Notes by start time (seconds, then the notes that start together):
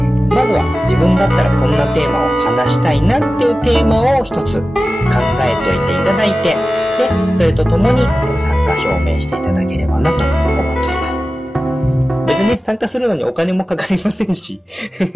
Already playing: C#4 D4 A4
0.00 B1
0.31 A4
0.42 C#4 D4 A4
0.56 E2 F#4
0.74 E4
0.83 B1
0.88 F#4
0.97 C#4 D4 A4
1.02 E4
1.16 C#4
1.25 B1
1.29 B3
1.44 C#4
1.53 C#4 D4 A4
1.59 B3
1.72 A3
1.99 B3
2.09 C#4 D4 A4
2.65 B2 C#4 D4 A4
2.93 A1
3.06 G#2
3.21 C#4 D4 A4
3.34 C#5
3.49 E5
3.62 D2 F#5
3.75 C#4 D4 E4
3.90 F#1
4.31 A3 E4 G#4
4.45 F#1
4.76 A4
4.87 A3 E4 G#4
5.01 B1
5.06 F#4
5.19 E4
5.28 F#1
5.33 F#4
5.44 A3 E4 G#4
5.60 C#4
5.70 F#1
5.76 B3
5.88 C#4
5.99 A3 E4 B4
6.04 B3
6.17 A3
6.45 A3
6.55 A3 E4 G#4
7.10 F#2 A3 E4 G#4
7.38 E1
7.51 A1
7.66 A3 E4 G#4
7.79 B1
7.84 B3
7.97 C#4
8.07 C#2 E4
8.22 A3 E4 G#4 A4
8.35 D2
8.53 B4
8.67 A4
8.77 C4 E4 F#4
8.91 D2
9.32 C4 E4 F#4
9.47 F#2
9.75 D2
9.88 C4 E4 F#4
10.05 B3
10.16 D2 C#4
10.33 E4
10.45 C4 E4 F#4 A4
10.76 B4
10.88 F#4
11.01 C4 E4 F#4
11.55 D3 C4 E4 F#4
11.83 C2
11.96 C3
12.10 C4 E4 F#4
12.28 E4
12.52 F#2